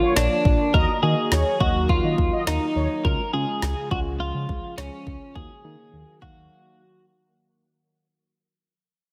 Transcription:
Already playing: D3 F3 A#3 F4
0.02 C#5
0.16 A#1 D4, snare
0.45 A#1, kick
0.74 D#2 D#3 F#3 A#3 D#4 F#4 A#4 D#5, kick
1.03 D#3 A#3 D#4 F#4 G#4 D#5
1.32 D#2 C#5, snare
1.60 D#2 F#3 A#3 D#4 F#4 D#5, kick
1.75 D#2
1.89 D#2 F4, kick
2.04 D#3 D#5
2.18 D#2, kick
2.33 D#5
2.47 D#2 D#4, snare
2.76 D#2 C#5
3.05 C#2 C#3 F3 G#3 C#4 F4 A#4, kick
3.33 C#3 G#3 C#4 F4 G#4
3.62 C#2, snare
3.91 C#2 G#3 C#4 F4 F#4, kick
4.06 C#2
4.20 C#2 F4
4.34 C#3
4.49 C#2, kick
4.78 C#2 C#4, snare
5.07 C#2, kick
5.35 D#2 D#3 F#3 A#3 D#4 F#4 G#4, kick
5.64 D#3 A#3 D#4 G#4
5.93 D#2
6.22 D#2 A#3 D#4 F#4 F5, kick
6.36 D#2

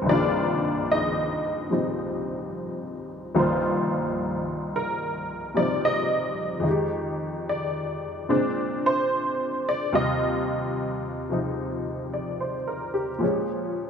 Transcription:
Already playing: A#3 C4 D#4 A#4 C5
0.02 C2 G2
0.06 D#3 F3 D4 D5
0.11 A#3 F4
0.92 D#4 D#5
1.70 A#2 F3 G3 C4 D#4
3.35 C2 G2 D#3 F3 A#3 F4
3.39 C5
4.76 A#4
5.54 A#2 F3 G3 C4 D#4 D5
5.85 D#5
6.60 F2 D#3
6.67 G#3 G4
7.49 D5
8.29 A#2 G#3 C4 D4
8.86 C5
9.69 D5
9.93 D#2 C3 G3 F4 D#5
11.30 C3 F3 D#4
12.14 D5
12.40 C5
12.67 A#4
12.94 G4
13.19 A#2 F3 G#3
13.24 C#4

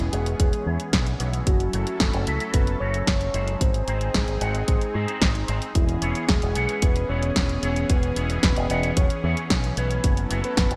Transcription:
Already playing: E3 B3 C#4 E4 G#4
0.00 closed hi-hat
0.12 E1 E3 B3 E4 G#4 F#5, closed hi-hat
0.26 closed hi-hat
0.40 E1 G#4, kick, closed hi-hat
0.53 closed hi-hat
0.66 E2 E3 B3 E4 G#4 C#5
0.80 closed hi-hat
0.93 B1, kick, snare, closed hi-hat
1.07 closed hi-hat
1.20 B1 A3 E4 F#4 C#5, closed hi-hat
1.33 closed hi-hat
1.47 F#1 F#3 C#4 E4 F#4 A4, kick, closed hi-hat
1.60 closed hi-hat
1.73 F#1 A3 E4 F#4 C#5, closed hi-hat
1.87 closed hi-hat
2.00 F#1 A4, kick, snare, closed hi-hat
2.13 F#1, closed hi-hat
2.27 C#2 A3 E4 F#4 E5, closed hi-hat
2.40 closed hi-hat
2.54 F#1 B4, kick, closed hi-hat
2.67 closed hi-hat
2.80 F#1 A3 E4 F#4 C#5
2.94 closed hi-hat
3.07 F#1, kick, snare, closed hi-hat
3.21 closed hi-hat
3.34 F#1 G#2 G#3 C4 D#4 C5, closed hi-hat
3.48 closed hi-hat
3.61 G#1 C4 D#4 G#4 C5, kick, closed hi-hat
3.74 closed hi-hat
3.87 G#1 G#2 G#3 C4 D#4 C5, closed hi-hat
4.01 closed hi-hat
4.14 G#1 G#4, kick, snare, closed hi-hat
4.28 G#1, closed hi-hat
4.41 G#1 G#2 G#3 C4 D#4 F#5, closed hi-hat
4.55 closed hi-hat
4.68 G#1 G#4, kick, closed hi-hat
4.81 closed hi-hat
4.94 G#2 G#3 C4 D#4 C5
5.08 G#2 G#3 C4 D#4 C5, closed hi-hat
5.22 G#1, kick, snare, closed hi-hat
5.35 closed hi-hat
5.48 G#1 G#3 C4 D#4 C5, closed hi-hat
5.62 closed hi-hat
5.75 E1 E3 B3 C#4 E4 G#4, kick, closed hi-hat
5.89 closed hi-hat
6.01 E1 E3 B3 E4 G#4 C#5, closed hi-hat
6.15 closed hi-hat
6.29 E1 G#4, kick, snare, closed hi-hat
6.42 E1, closed hi-hat
6.55 B1 E3 B3 E4 G#4 F#5, closed hi-hat
6.69 closed hi-hat
6.82 E1 B4, kick, closed hi-hat
6.96 closed hi-hat
7.09 E1 E3 B3 E4 G#4 C#5
7.23 closed hi-hat
7.36 E1, kick, snare, closed hi-hat
7.49 closed hi-hat
7.62 E1 E3 B3 E4 G#4 C#5, closed hi-hat
7.76 closed hi-hat
7.90 E1 B4, kick, closed hi-hat
8.03 closed hi-hat
8.16 E1 E3 B3 E4 G#4 C#5, closed hi-hat
8.30 closed hi-hat
8.43 E1 B4, kick, snare, closed hi-hat
8.56 E1, closed hi-hat
8.70 E1 E3 B3 E4 G#4 F#5, closed hi-hat
8.83 closed hi-hat
8.97 E1 C#5, kick, closed hi-hat
9.10 closed hi-hat
9.23 E2 E3 B3 E4 G#4 C#5
9.37 closed hi-hat
9.50 B1, kick, snare, closed hi-hat
9.64 closed hi-hat
9.77 B1 A3 E4 F#4 B4 C#5, closed hi-hat
9.91 closed hi-hat
10.04 F#1 F#3 E4 A4, kick, closed hi-hat
10.17 closed hi-hat
10.30 F#1 A3 E4 F#4 C#5, closed hi-hat
10.44 B4, closed hi-hat
10.57 F#1, kick, snare, closed hi-hat
10.71 F#1, closed hi-hat

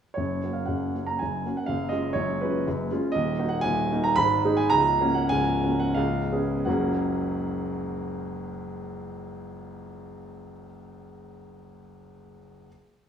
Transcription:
0.14 F#1 F#2 C#5
0.44 A#3 C#4 F#4
0.53 F5
0.66 F#1 F#2 F#5
0.95 A#3 C#4 F#4
1.06 A#5
1.19 F#1 F#2 G#5
1.46 A#3 C#4 F#4
1.57 F#5
1.66 F#1 F#2 F5
1.89 G#3 C#4 F4 D#5
2.13 F#1 F#2 C#5
2.41 G#3 C#4 F4 B4
2.67 F#1 F#2
2.92 G#3 C#4 F4
3.12 D#1 D#2 D#5
3.39 A#3 D#4 F#4
3.49 F#5
3.61 D#1 D#2 G#5
3.92 A#3 D#4 F#4
4.04 A#5
4.16 G#1 G#2 B5
4.45 G#3 D#4 G#4
4.57 G#5
4.70 C#1 C#2 A#5
5.00 A#3 C#4 F#4
5.14 F#5
5.29 C#1 C#2 G#5
5.64 A#3 C#4 F#4
5.80 F#5
5.95 C#1 C#2 F5
6.32 B3 C#4 G#4
6.65 F#1 C#2 F#3 A#3 C#4 F#4 F#5

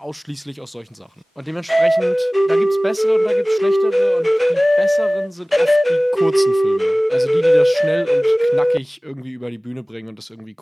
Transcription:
1.69 E5
2.01 B4
2.33 G4
2.48 G4
2.97 A4
3.28 B4
3.45 A4
3.59 G4
3.91 B4
4.24 A4
4.39 B4
4.55 D5
5.52 D5
5.58 B4
5.66 D5
5.85 B4
6.16 G4
6.32 G4
6.79 A4
7.10 B4
7.27 A4
7.42 B4
7.75 D5
8.06 B4
8.23 A4
8.38 B4

